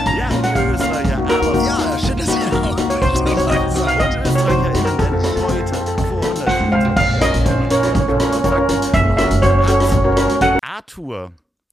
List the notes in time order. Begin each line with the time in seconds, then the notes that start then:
Already playing: A#1 A#3 C#4 D#4
0.06 A#5, kick, closed hi-hat
0.30 A#2 A#3 C#4 F4, cross-stick, closed hi-hat
0.43 F#5, cross-stick, closed hi-hat
0.55 A#3 C#4 F4 F5, kick, closed hi-hat
0.68 A#1
0.79 C#2 A#3 C#4 F4 F5, cross-stick, closed hi-hat
0.93 closed hi-hat
1.05 D#2, kick, closed hi-hat
1.17 A#3 D#4 F#4
1.29 A#3 D#4 F#4 A#4, cross-stick, closed hi-hat
1.41 D#2 A#3 D#4 F4, closed hi-hat
1.54 A#3 D#4 F#4, kick, closed hi-hat
1.66 F#4
1.79 A#3 D#4 F4, closed hi-hat
1.92 closed hi-hat
2.03 F4, kick, closed hi-hat
2.27 D#3 A#3 D#4 F#4, cross-stick, closed hi-hat
2.41 cross-stick, closed hi-hat
2.52 A#3 D#4 F#4 A#4, kick, closed hi-hat
2.65 D#2
2.77 C#2 A#3 D#4 F#4, cross-stick, closed hi-hat
2.90 C#5, closed hi-hat
3.02 C2 C5, kick, closed hi-hat
3.14 C4 D#4 F#4
3.25 C4 D#4 F#4, cross-stick, closed hi-hat
3.37 C2 C4 D#4 F#4 C#5, closed hi-hat
3.50 C4 D#4 F#4 D#5, kick, closed hi-hat
3.76 C4 D#4 F#4, closed hi-hat
3.87 F5, closed hi-hat
4.00 D#5, kick, closed hi-hat
4.25 C3 C4 D#4 F#4, cross-stick, closed hi-hat
4.35 C#5, cross-stick, closed hi-hat
4.48 C4 D#4 F#4 C5, kick, closed hi-hat
4.62 C2
4.74 F#2 C4 D#4 F#4, cross-stick, closed hi-hat
4.85 A#4, closed hi-hat
4.99 F2 A4, kick, closed hi-hat
5.06 A4
5.11 C4 F4 A4
5.21 C4 F4 A4, cross-stick, closed hi-hat
5.28 A4
5.36 F2 C4 F4 A4, closed hi-hat
5.43 A4
5.48 C4 F4 A4 C5, kick, closed hi-hat
5.59 A4
5.67 A4
5.72 C4 F4 A4, closed hi-hat
5.81 A4
5.86 A4, closed hi-hat
5.95 A4, kick, closed hi-hat
6.04 A4
6.10 A4
6.18 A4
6.22 F3 C4 F4 A4, cross-stick, closed hi-hat
6.36 closed hi-hat
6.47 C4 F4 C5 F#5, kick, snare
6.60 F2, high tom
6.72 C2 C4 F4 C5 F5, mid tom
6.85 floor tom
6.96 A#1 F5, kick, crash
7.21 C#4 F4 A#4 D#5, cross-stick, closed hi-hat
7.34 A#1, closed hi-hat
7.45 C#4 F4 C5, kick, closed hi-hat
7.70 C#4 F4 A#4 C#5, closed hi-hat
7.79 C#5, cross-stick, closed hi-hat
7.86 C#5
7.94 C#5, kick, closed hi-hat
8.00 C#5
8.08 C#4 F4 A4 C#5
8.15 C#5
8.20 C#4 F4 A#4 C#5, cross-stick, closed hi-hat
8.30 C#5, closed hi-hat
8.37 C#5
8.44 C#4 F4 A#4 C#5, kick, closed hi-hat
8.52 C#5
8.57 C#4 F4 A#4
8.69 G1 C#4 F4 A#4, closed hi-hat
8.82 closed hi-hat
8.94 F#1 E5, kick, closed hi-hat
9.17 C#4 F#4 A#4 E5, cross-stick, closed hi-hat
9.31 F#1, closed hi-hat
9.42 C#4 F#4 C5 C#5, kick, closed hi-hat
9.51 C#5
9.59 C#5
9.66 C#4 F#4 A4 C#5, closed hi-hat
9.74 C#5
9.80 cross-stick, closed hi-hat
9.89 C#5, kick, closed hi-hat
9.97 C#5
10.04 C#4 F#4 A#4 C#5
10.12 C#5
10.17 C#4 F#4 A#4 C#5, cross-stick, closed hi-hat
10.27 C#5, closed hi-hat
10.41 C#4 F#4 A4 F#5, kick, closed hi-hat
10.55 C#4 F#4 A#4